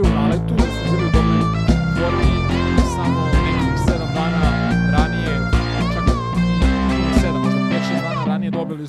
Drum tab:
HH |xxxxxxxx|xxxxxxxx|xxxxxxxx|xxxx----|
SD |--oo--o-|--o---o-|--o---o-|--o-----|
BD |o-o-o-o-|o-o-o-o-|o-o-o-o-|o-o-----|